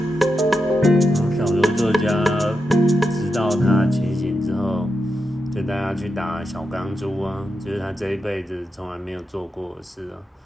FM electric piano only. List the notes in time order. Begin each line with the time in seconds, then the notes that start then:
Already playing: D#3 A3 C4 F4
0.21 G4 C5
0.39 A4 D#5
0.70 G4 C5
0.83 D3 G3 A#3 F4
2.70 D3 G3 A#3 F4
3.60 C3 G3
3.67 A#3 D#4